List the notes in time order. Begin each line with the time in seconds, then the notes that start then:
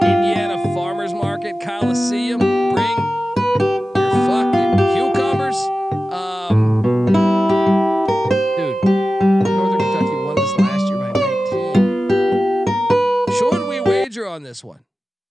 Already playing: G4
0.01 F4
0.06 G2
0.36 F4
0.64 D3
1.22 D3
1.81 D3 B3
2.40 G2 G4
2.77 A#4
2.97 D3
3.36 B4
3.55 D3
3.60 G4
3.95 G4
4.13 D3 B3
4.53 F4
4.72 G2
4.78 G4
5.14 G4
5.33 D3
5.91 D3
6.50 A2
6.84 B2
7.07 C3 G3
7.14 E4
7.49 G4
7.66 G3
8.08 A#4
8.24 C3
8.31 C5
8.83 G3 G4
9.20 G3
9.41 C3
9.45 A#4
9.79 C5
10.00 C4
10.37 C#5
10.58 G3 D5
11.15 C4 C5
11.52 G4
11.74 G3 B3 F4
12.09 G4
12.32 B3
12.67 A#4
12.90 D3 B4
13.27 B4
13.51 B3 D5
13.86 G4